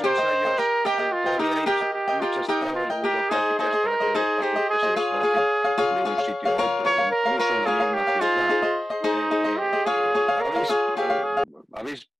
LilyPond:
<<
  \new Staff \with { instrumentName = "Cavaquinho" } { \time 6/8 \key ees \major \tempo 4. = 73 <g' bes' ees'' g''>16 <bes' ees'' g''>8 <bes' ees'' g''>16 <g' bes' ees'' g''>8 <g' bes' ees'' g''>16 <bes' ees'' g''>8 <bes' ees'' g''>16 <g' bes' ees'' g''>8 | <g' bes' ees'' g''>16 <bes' ees'' g''>8 <bes' ees'' g''>16 <g' bes' ees'' g''>8 <g' bes' ees'' g''>16 <bes' ees'' g''>8 <bes' ees'' g''>16 <g' bes' ees'' g''>8 | \key aes \major <ees' aes' c'' ees''>8 <ees' aes' c'' ees''>16 <aes' c'' ees''>8 <aes' c'' ees''>16 <ees' aes' c'' ees''>8 <ees' aes' c'' ees''>16 <aes' c'' ees''>8 <aes' c'' ees''>16 | <f' aes' des'' f''>8 <f' aes' des'' f''>16 <aes' des'' f''>8 <aes' des'' f''>16 <f' aes' des'' f''>8 <f' aes' des'' f''>16 <aes' des'' f''>8 <aes' des'' f''>16 |
<f' bes' des'' f''>8 <f' bes' des'' f''>16 <bes' des'' f''>8 <bes' des'' f''>16 <f' bes' des'' f''>8 <f' bes' des'' f''>16 <bes' des'' f''>8 <bes' des'' f''>16 | <ees' aes' c'' ees''>8 <ees' aes' c'' ees''>16 <aes' c'' ees''>8 <aes' c'' ees''>16 <ees' aes' c'' ees''>8 <ees' aes' c'' ees''>16 <aes' c'' ees''>8 <aes' c'' ees''>16 | <f' aes' des'' f''>8 <f' aes' des'' f''>16 <aes' des'' f''>8 <aes' des'' f''>16 <f' aes' des'' f''>8 <f' aes' des'' f''>16 <aes' des'' f''>8 <aes' des'' f''>16 | }
  \new Staff \with { instrumentName = "Trumpet" } { \time 6/8 \key ees \major c''4 bes'8 g'8 f'8 ees'8 | g'8 g'8 f'8 ees'8 f'8 g'8 | \key aes \major aes'8 aes'8 bes'8 aes'8 g'8 aes'8 | aes'2~ aes'8 r8 |
r8 des''8 bes'8 bes'8 aes'8 g'8 | f'4 r8 ees'4 g'8 | aes'4 bes'8 aes'8 g'8 aes'8 | }
>>